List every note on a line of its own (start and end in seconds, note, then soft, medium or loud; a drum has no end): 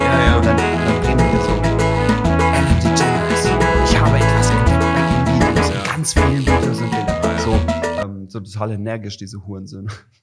0.00 0.24 E2 loud
0.00 0.39 E3 medium
0.00 0.39 C#4 loud
0.11 0.36 C#3 medium
0.11 0.37 E3 loud
0.11 0.37 E4 loud
0.11 0.37 E5 medium
0.11 high conga soft
0.11 low agogo loud
0.11 claves medium
0.11 maracas soft
0.27 0.97 E2 loud
0.27 cowbell medium
0.27 high conga medium
0.27 short guiro medium
0.27 maracas soft
0.42 0.67 E3 medium
0.42 0.57 E3 medium
0.42 0.58 C#4 loud
0.42 0.67 E4 medium
0.42 0.68 E5 loud
0.42 high conga medium
0.42 low agogo medium
0.42 short guiro medium
0.42 maracas medium
0.58 0.73 B2 medium
0.58 0.74 F#3 loud
0.58 0.74 G#3 loud
0.58 cowbell loud
0.58 high conga soft
0.58 low agogo loud
0.58 long guiro medium
0.58 claves medium
0.58 maracas medium
0.72 1.01 B2 medium
0.72 0.97 E3 medium
0.72 1.02 G#3 loud
0.72 0.97 E4 medium
0.72 0.98 E5 medium
0.72 high conga soft
0.72 maracas soft
0.88 0.96 E3 medium
0.88 cowbell medium
0.88 high conga loud
0.88 low agogo medium
0.88 short guiro medium
0.88 maracas soft
1.02 1.31 B1 loud
1.02 1.32 G#2 medium
1.02 1.32 E3 medium
1.02 1.12 F#3 medium
1.02 1.28 G#3 medium
1.02 1.28 G#4 medium
1.02 1.28 B4 medium
1.02 high conga soft
1.02 short guiro medium
1.02 maracas medium
1.18 1.53 E3 loud
1.18 cowbell loud
1.18 high conga soft
1.18 low conga medium
1.18 low agogo loud
1.18 long guiro medium
1.18 claves medium
1.18 maracas medium
1.33 1.47 B1 medium
1.33 1.62 G#2 medium
1.33 1.63 E3 medium
1.33 1.58 G#3 medium
1.33 1.58 G#4 medium
1.33 1.58 B4 medium
1.33 high conga loud
1.33 maracas soft
1.48 2.19 A1 loud
1.48 cowbell medium
1.48 low timbale medium
1.48 low agogo medium
1.48 short guiro medium
1.48 maracas soft
1.62 1.80 B2 medium
1.62 1.76 E3 medium
1.62 1.75 E4 medium
1.62 1.76 E5 medium
1.62 cowbell medium
1.62 low conga medium
1.62 low agogo loud
1.62 short guiro medium
1.62 claves medium
1.62 maracas medium
1.68 1.81 G#3 medium
1.78 1.94 C#3 medium
1.78 2.03 E3 medium
1.78 2.14 E3 loud
1.78 1.95 A3 medium
1.78 2.03 E4 medium
1.78 2.03 E5 medium
1.78 cowbell loud
1.78 high conga soft
1.78 low agogo medium
1.78 long guiro medium
1.78 maracas medium
1.94 2.23 D3 medium
1.94 2.24 B3 loud
1.94 high conga soft
1.94 low agogo medium
1.94 maracas soft
2.09 2.21 A3 medium
2.09 2.21 A4 medium
2.09 2.22 C#5 medium
2.09 cowbell medium
2.09 high conga loud
2.09 low agogo loud
2.09 short guiro medium
2.09 claves medium
2.09 maracas soft
2.24 2.67 E2 loud
2.24 2.49 E3 loud
2.24 2.59 E3 medium
2.24 2.59 C#4 loud
2.24 2.49 E4 medium
2.24 2.49 E5 medium
2.24 high conga soft
2.24 short guiro medium
2.24 maracas medium
2.39 2.48 E3 loud
2.39 cowbell loud
2.39 high conga soft
2.39 low agogo medium
2.39 long guiro medium
2.39 maracas medium
2.53 2.78 C#3 medium
2.53 2.80 E3 loud
2.53 2.80 E4 loud
2.53 2.80 E5 medium
2.53 high conga soft
2.53 low agogo loud
2.53 claves medium
2.53 maracas soft
2.70 3.40 E2 loud
2.70 cowbell medium
2.70 high conga medium
2.70 low timbale medium
2.70 short guiro medium
2.70 maracas soft
2.85 3.10 E3 medium
2.85 3.00 E3 medium
2.85 3.10 E4 medium
2.85 3.10 E5 medium
2.85 high conga medium
2.85 low agogo medium
2.85 short guiro medium
2.85 maracas medium
2.89 3.01 C#4 loud
3.00 3.16 B2 medium
3.00 3.16 F#3 medium
3.00 3.17 G#3 loud
3.00 cowbell loud
3.00 high conga soft
3.00 low agogo loud
3.00 long guiro medium
3.00 claves medium
3.00 maracas loud
3.15 3.44 B2 medium
3.15 3.40 E3 loud
3.15 3.45 G#3 loud
3.15 3.40 E4 medium
3.15 3.40 E5 medium
3.15 high conga soft
3.15 maracas soft
3.30 3.38 E3 medium
3.30 cowbell medium
3.30 high conga loud
3.30 low agogo medium
3.30 short guiro medium
3.30 maracas soft
3.44 3.73 B1 loud
3.44 3.74 G#2 medium
3.44 3.75 E3 medium
3.44 3.53 F#3 medium
3.44 3.69 G#3 medium
3.44 3.70 G#4 medium
3.44 3.70 B4 medium
3.44 high conga soft
3.44 short guiro medium
3.44 maracas medium
3.60 3.94 E3 loud
3.60 cowbell loud
3.60 high conga soft
3.60 low conga medium
3.60 low agogo loud
3.60 long guiro medium
3.60 claves medium
3.60 maracas medium
3.74 3.89 B1 medium
3.74 4.04 G#2 medium
3.74 4.05 E3 loud
3.74 4.00 G#3 medium
3.74 4.00 G#4 medium
3.74 4.00 B4 medium
3.74 high conga soft
3.74 maracas soft
3.90 4.60 A1 loud
3.90 cowbell medium
3.90 high conga medium
3.90 low timbale medium
3.90 low agogo medium
3.90 short guiro medium
3.90 maracas soft
4.05 4.13 B2 medium
4.05 4.18 E3 loud
4.05 4.14 G#3 medium
4.05 4.18 E4 loud
4.05 4.18 E5 loud
4.05 cowbell medium
4.05 high conga medium
4.05 low agogo loud
4.05 short guiro medium
4.05 claves medium
4.05 maracas medium
4.20 4.35 C#3 medium
4.20 4.45 E3 medium
4.20 4.55 E3 medium
4.20 4.36 A3 loud
4.20 4.46 E4 medium
4.20 4.46 E5 medium
4.20 cowbell loud
4.20 high conga soft
4.20 low agogo medium
4.20 long guiro medium
4.20 maracas loud
4.36 4.67 D3 medium
4.36 4.67 B3 loud
4.36 high conga soft
4.36 low agogo medium
4.36 maracas soft
4.50 4.64 A3 medium
4.50 4.64 A4 medium
4.50 4.64 C#5 medium
4.50 cowbell medium
4.50 high conga loud
4.50 low agogo loud
4.50 short guiro medium
4.50 claves medium
4.50 maracas soft
4.66 5.08 E2 loud
4.66 5.23 E3 medium
4.66 4.91 E3 medium
4.66 5.23 C#4 loud
4.66 4.91 E4 medium
4.66 4.92 E5 loud
4.66 high conga soft
4.66 short guiro medium
4.66 maracas medium
4.81 4.90 E3 loud
4.81 cowbell loud
4.81 high conga soft
4.81 low agogo medium
4.81 long guiro medium
4.81 maracas medium
4.96 5.20 C#3 medium
4.96 5.21 E3 loud
4.96 5.21 E4 loud
4.96 5.21 E5 loud
4.96 high conga soft
4.96 low agogo loud
4.96 claves medium
4.96 maracas soft
5.11 5.39 E2 loud
5.11 cowbell medium
5.11 high conga medium
5.11 short guiro medium
5.11 maracas soft
5.26 5.41 C#3 medium
5.26 5.39 E3 medium
5.26 5.41 A3 medium
5.26 5.38 E4 medium
5.26 5.39 E5 medium
5.26 high conga medium
5.26 low agogo medium
5.26 short guiro medium
5.26 maracas medium
5.40 5.52 E2 loud
5.40 5.48 D3 loud
5.40 5.48 E3 loud
5.40 5.49 E3 loud
5.40 5.49 G#3 loud
5.40 5.51 D4 loud
5.40 5.50 E4 medium
5.40 5.50 G#4 loud
5.40 cowbell loud
5.40 high conga loud
5.40 high timbale loud
5.40 long guiro loud
5.40 claves medium
5.40 maracas loud
5.55 5.67 E2 loud
5.55 5.64 D3 medium
5.55 5.64 E3 medium
5.55 5.64 G#3 loud
5.55 5.66 D4 loud
5.55 5.66 E4 loud
5.55 5.66 G#4 loud
5.55 cowbell loud
5.55 high conga loud
5.55 high timbale loud
5.55 long guiro loud
5.55 claves loud
5.55 maracas loud
6.16 6.28 E2 loud
6.16 6.25 D3 loud
6.16 6.24 E3 loud
6.16 6.25 E3 loud
6.16 6.24 G#3 loud
6.16 6.26 D4 loud
6.16 6.27 E4 loud
6.16 6.26 G#4 loud
6.16 cowbell loud
6.16 high conga loud
6.16 high timbale loud
6.16 long guiro loud
6.16 claves loud
6.16 maracas loud
6.47 6.58 E2 loud
6.47 6.56 D3 loud
6.47 6.54 E3 loud
6.47 6.55 E3 loud
6.47 6.55 G#3 loud
6.47 6.57 D4 loud
6.47 6.57 E4 medium
6.47 6.57 G#4 loud
6.47 cowbell loud
6.47 high conga loud
6.47 high timbale loud
6.47 claves loud
6.47 maracas loud
6.61 7.05 E3 medium
6.61 7.06 A3 soft
6.61 7.05 C#4 medium
6.61 cowbell loud
6.61 high conga soft
6.61 low agogo medium
6.61 long guiro medium
6.61 maracas medium
6.77 high conga soft
6.77 low agogo medium
6.77 maracas soft
6.92 7.07 F#5 medium
6.92 cowbell medium
6.92 high conga loud
6.92 low agogo loud
6.92 short guiro medium
6.92 claves medium
6.92 maracas soft
7.08 7.50 E2 loud
7.08 7.23 D#5 medium
7.08 short guiro medium
7.08 maracas medium
7.23 7.37 E3 medium
7.23 7.37 A3 soft
7.23 7.37 C#4 medium
7.23 7.38 E5 medium
7.23 cowbell loud
7.23 high conga soft
7.23 low agogo medium
7.23 long guiro medium
7.23 maracas medium
7.38 7.53 A4 medium
7.38 high conga soft
7.38 low agogo loud
7.38 claves medium
7.38 maracas soft
7.52 8.03 E2 medium
7.52 7.67 C#5 medium
7.52 cowbell medium
7.52 high conga medium
7.52 low timbale medium
7.52 short guiro medium
7.52 maracas soft
7.68 7.83 E5 medium
7.68 high conga medium
7.68 low agogo medium
7.68 short guiro medium
7.68 maracas medium
7.82 7.97 D5 medium
7.82 cowbell loud
7.82 high conga soft
7.82 low agogo loud
7.82 long guiro medium
7.82 claves medium
7.82 maracas medium
7.98 8.03 D#5 medium
7.98 high conga soft
7.98 maracas soft